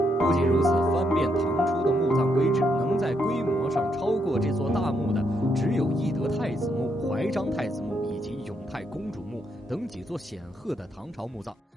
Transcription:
Already playing: A#2 G3 D#4 F5 D#6
0.00 G4
0.20 F2 C6
0.42 G4
0.49 G3
0.65 F5
0.87 G4
1.10 D#4 C6
1.34 G4
1.59 F5
1.85 G4
2.10 C3 C6
2.35 G4
2.44 G3
2.62 F5
2.90 G4
3.19 D#4 C6
3.47 G4
3.75 F5
4.06 G4
4.34 G#1
4.68 D#2
5.04 G#2
5.42 C3
5.80 D#3
6.20 G#3
6.61 A#3
7.03 C4
7.47 D#4
7.90 G#4

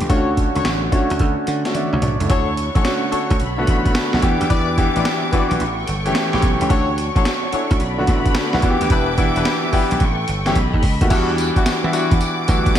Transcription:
Already playing: E3 A3 D4 G4
0.00 C#2, closed hi-hat
0.09 D2 D3 A3 C#4 D4 F4 F#4 A4 C#5, kick, closed hi-hat
0.17 F#4
0.37 kick, closed hi-hat
0.55 C#2 D4 F#4 A4 C#5, closed hi-hat
0.65 A1, snare, closed hi-hat
0.92 D3 A3 C#4 D4 F#4 A4 C#5, kick, closed hi-hat
1.10 D2, closed hi-hat
1.19 D2, kick, closed hi-hat
1.47 D3 F#5, closed hi-hat
1.65 D3 A3 C#4 F#4, snare, closed hi-hat
1.75 A4 D5 E5, closed hi-hat, high tom
1.93 D2 F#4 C#5, mid tom
2.02 B1 D5, closed hi-hat, mid tom
2.20 C#2 E4 A4, closed hi-hat, floor tom
2.29 D2 D4 F#4 A4 C#5 C#6, kick, closed hi-hat
2.57 closed hi-hat
2.75 A1 D4 F#4 A4 C#5, kick, closed hi-hat
2.85 D3 A3 C#4 F#4, snare, closed hi-hat
3.12 D4 F#4 A4 C#5, muted slap bass stroke, closed hi-hat
3.30 D2, kick, closed hi-hat
3.40 B1 A4 B5, closed hi-hat
3.58 D3 A3 B3 F#4
3.67 A1, kick, closed hi-hat
3.85 kick, closed hi-hat
3.95 snare, closed hi-hat
4.13 B1 D3 A3 B3 F#4, snare
4.22 E2 E3 B3 D4 G4 E5 D6, kick, closed hi-hat
4.41 D2, closed hi-hat
4.50 E2 E4 G4 B4 D5, kick, closed hi-hat
4.77 E3 B3 D4 G4, kick, closed hi-hat
4.95 A1 E4 G4 B4 D5, closed hi-hat
5.05 snare, closed hi-hat
5.32 E3 B3 D4 E4 F#4 G4 B4 D5, muted slap bass stroke, kick, closed hi-hat
5.51 B1, closed hi-hat
5.60 A1 A4 G5 C#6, closed hi-hat
5.87 G1, closed hi-hat
6.05 E3 A3 C#4 G4, closed hi-hat
6.15 snare, closed hi-hat
6.33 A1 E4 G4 A4 C#5, snare
6.42 B1, kick, closed hi-hat
6.60 C#2 E3 A3 C#4 G4, closed hi-hat
6.70 D2 D4 F#4 A4 C#5 D5 C#6, kick, closed hi-hat
6.98 closed hi-hat
7.15 A1 D4 F#4 A4 C#5, kick, closed hi-hat
7.25 snare, closed hi-hat
7.44 F#4 C#5
7.52 D4 E4 F#4 A4 C#5, muted slap bass stroke, closed hi-hat
7.71 D2 C#4 F#4, kick, closed hi-hat
7.80 B1 A4 B5, closed hi-hat
7.98 D3 A3 B3 F#4
8.07 A1, kick, closed hi-hat
8.26 kick, closed hi-hat
8.35 snare, closed hi-hat
8.53 B1 D3 A3 B3 F#4, snare
8.62 E2 E3 B3 D4 F#4 G4 E5 D6, kick, closed hi-hat
8.70 G4
8.81 D2, closed hi-hat
8.90 E1 D4 E4 G4 B4, kick, closed hi-hat
9.18 E3 B3 D4 E4, kick, closed hi-hat
9.36 E1 D4 E4 G4 B4, closed hi-hat
9.45 snare, closed hi-hat
9.72 E3 B3 D4 E4 G4 B4, muted slap bass stroke, kick, open hi-hat
9.91 B1, closed hi-hat
10.00 A1 A4 G5 C#6, kick, closed hi-hat
10.28 G1, closed hi-hat
10.46 E3 A3 C#4 G4, snare, closed hi-hat
10.55 B1 A4 D#5 B5, kick, closed hi-hat
10.73 D#2, kick
10.83 C#2, kick, open hi-hat
11.01 D#2 D#3 A3 B3 F#4, kick, closed hi-hat
11.10 E2 E3 G3 B3 D4 E4 F#4 F#5 D6, kick, closed hi-hat, crash, tambourine
11.38 closed hi-hat, tambourine
11.56 G3 D4 E4 F#4, kick, closed hi-hat
11.66 muted slap bass stroke, snare, closed hi-hat, tambourine
11.83 E3 G3 B3 D4 E4
11.93 G3 D4 E4 F#4, closed hi-hat, tambourine
12.11 E2, kick, closed hi-hat
12.21 closed hi-hat, tambourine
12.48 D2 E3 G3 B3 D4 F#4, kick, closed hi-hat, tambourine
12.66 kick, closed hi-hat
12.75 snare, closed hi-hat, tambourine

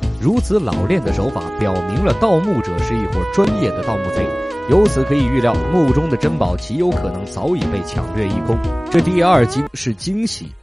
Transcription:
Already playing: B3 C#4 E4 G#4
0.03 A1, kick, closed hi-hat
0.37 kick, closed hi-hat
0.59 closed hi-hat
0.72 F#1 E4, snare, closed hi-hat
1.04 G#1 B3 D#4 G#4, kick, closed hi-hat
1.08 F#4 G#5
1.29 closed hi-hat
1.41 closed hi-hat
1.63 closed hi-hat
1.75 closed hi-hat
1.96 kick, closed hi-hat
2.10 G#1 B4, snare, closed hi-hat
2.44 A4, closed hi-hat
2.66 closed hi-hat
2.78 B1 A4, kick, closed hi-hat
3.12 B4, kick, closed hi-hat
3.35 closed hi-hat
3.46 G#1 C3 D#4 F#4 A4 D#5, snare, closed hi-hat
3.83 C#5, closed hi-hat
4.04 closed hi-hat
4.14 C#2 B3 D#4, closed hi-hat
4.18 E4 G#4
4.50 B4, closed hi-hat
4.71 kick, closed hi-hat
4.85 B1 C#5, snare, closed hi-hat
5.06 snare, closed hi-hat
5.19 B4, kick, closed hi-hat
5.42 closed hi-hat
5.52 E2 B3 D#4 F#4, kick, closed hi-hat
5.57 G4
5.64 G#4
5.75 closed hi-hat
5.88 kick, closed hi-hat
6.10 closed hi-hat
6.23 D#2, snare, closed hi-hat
6.45 kick, closed hi-hat
6.58 closed hi-hat
6.80 closed hi-hat
6.90 E2 B3 D#5, kick, closed hi-hat
6.94 F#4 G#4
7.27 closed hi-hat
7.47 closed hi-hat
7.61 D#2 G#4, snare, closed hi-hat
7.95 B1 E4, kick, closed hi-hat
8.18 D#4, closed hi-hat
8.30 D#2 E4, closed hi-hat
8.52 kick
8.64 B3 D#4 F#4 B4, kick, closed hi-hat
8.86 F#4, closed hi-hat
8.99 E2 D#4, snare, closed hi-hat
9.21 closed hi-hat
9.34 G#1 F#4, closed hi-hat
9.56 A4, closed hi-hat

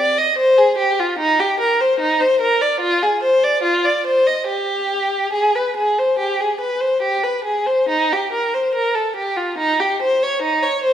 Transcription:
Already playing: D5
0.18 D#5
0.38 C5
0.58 G#4
0.78 G4
0.99 F4
1.18 D#4
1.40 G4
1.60 A#4
1.81 C5
2.00 D#4
2.20 C5
2.41 A#4
2.61 D5
2.80 F4
3.03 G#4
3.23 C5
3.44 D5
3.63 F4
3.85 D5
4.07 C5
4.27 D#5
4.48 G4
5.33 G#4
5.56 B4
5.77 G#4
5.99 C5
6.19 G4
6.40 G#4
6.61 B4
6.81 C5
7.02 G4
7.23 B4
7.44 G#4
7.66 C5
7.89 D#4
8.12 G4
8.32 A#4
8.54 C5
8.75 A#4
8.95 A4
9.16 G4
9.37 F4
9.58 D#4
9.80 G4
10.02 C5
10.23 C#5
10.42 D#4
10.63 C#5
10.83 C5

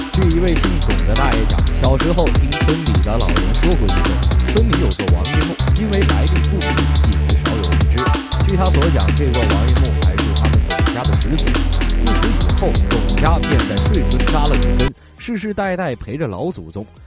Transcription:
0.13 D2, closed hi-hat, tambourine
0.22 kick, tambourine
0.30 E1, closed hi-hat
0.48 closed hi-hat, tambourine
0.56 snare
0.65 snare, closed hi-hat
0.82 E1, open hi-hat, tambourine
0.90 snare
0.99 closed hi-hat
1.16 E4 G4 B4, closed hi-hat, tambourine
1.24 snare
1.33 E1, snare, closed hi-hat
1.50 kick, closed hi-hat, tambourine
1.58 kick, tambourine
1.67 closed hi-hat
1.84 kick, closed hi-hat, tambourine
2.01 snare, closed hi-hat
2.18 open hi-hat, tambourine
2.27 snare
2.35 E1, kick, closed hi-hat
2.52 E4 G4 B4, closed hi-hat, tambourine
2.61 kick, snare
2.69 snare, closed hi-hat
2.86 D2, closed hi-hat, tambourine
2.95 kick, tambourine
3.03 E1, closed hi-hat
3.20 closed hi-hat, tambourine
3.29 snare
3.37 snare, closed hi-hat
3.54 E1, open hi-hat, tambourine
3.63 snare
3.71 closed hi-hat
3.89 E4 G4 B4, closed hi-hat, tambourine
3.97 snare
4.06 B1, snare, closed hi-hat
4.23 kick, closed hi-hat, tambourine
4.31 kick, tambourine
4.40 closed hi-hat
4.48 snare
4.57 kick, closed hi-hat, tambourine
4.74 snare, closed hi-hat
4.91 open hi-hat, tambourine
4.99 snare
5.08 D2, kick, closed hi-hat
5.25 D4 F#4 A4, closed hi-hat, tambourine
5.33 kick, snare
5.42 snare, closed hi-hat
5.59 C2, closed hi-hat, tambourine
5.67 kick, tambourine
5.76 D2, closed hi-hat
5.93 closed hi-hat, tambourine
6.02 snare
6.10 snare, closed hi-hat
6.27 D2, open hi-hat, tambourine
6.36 snare
6.44 closed hi-hat
6.61 D4 F#4 A4, closed hi-hat, tambourine
6.70 snare
6.78 D2, snare, closed hi-hat
6.95 kick, closed hi-hat, tambourine
7.04 kick, tambourine
7.12 closed hi-hat
7.29 kick, closed hi-hat, tambourine
7.46 snare, closed hi-hat
7.64 open hi-hat, tambourine
7.72 snare
7.81 D2, kick, closed hi-hat
7.98 D4 F#4 A4, closed hi-hat, tambourine
8.06 kick, snare
8.15 snare, closed hi-hat
8.32 C2, closed hi-hat, tambourine
8.40 kick, tambourine
8.49 D2, closed hi-hat
8.66 closed hi-hat, tambourine
8.74 snare
8.83 snare, closed hi-hat
9.00 D2, open hi-hat, tambourine
9.08 snare
9.17 closed hi-hat
9.34 D4 F#4 A4, closed hi-hat, tambourine
9.42 snare
9.51 D2, snare, closed hi-hat
9.68 kick, closed hi-hat, tambourine
9.77 kick, snare, tambourine
9.85 closed hi-hat
10.02 D2, kick, closed hi-hat, tambourine
10.19 snare, closed hi-hat
10.36 open hi-hat, tambourine
10.45 snare
10.53 E1 G3 B3 E4 B4, kick, closed hi-hat
10.70 E4 G4 B4, closed hi-hat, tambourine
10.79 kick, snare
10.87 snare, closed hi-hat
11.04 D2, closed hi-hat, tambourine
11.13 kick, tambourine
11.21 E1, closed hi-hat
11.38 closed hi-hat, tambourine
11.47 snare
11.55 snare, closed hi-hat
11.73 E1, open hi-hat, tambourine
11.81 snare
11.90 closed hi-hat
12.07 E4 G4 B4, closed hi-hat, tambourine
12.15 snare
12.24 E1, snare, closed hi-hat
12.41 kick, closed hi-hat, tambourine
12.49 kick, tambourine
12.58 closed hi-hat
12.75 kick, closed hi-hat, tambourine
12.92 snare, closed hi-hat
13.09 open hi-hat, tambourine
13.17 snare
13.26 E1 F#4, kick, closed hi-hat
13.43 E4 G4 B4, closed hi-hat, tambourine
13.52 kick, snare
13.60 snare, closed hi-hat
13.77 D2, closed hi-hat, tambourine
13.86 kick, tambourine
13.94 E1, closed hi-hat
14.11 closed hi-hat, tambourine
14.20 snare
14.28 snare, closed hi-hat
14.45 E1, open hi-hat, tambourine
14.54 snare
14.62 closed hi-hat
14.79 E4 G4 B4, closed hi-hat, tambourine

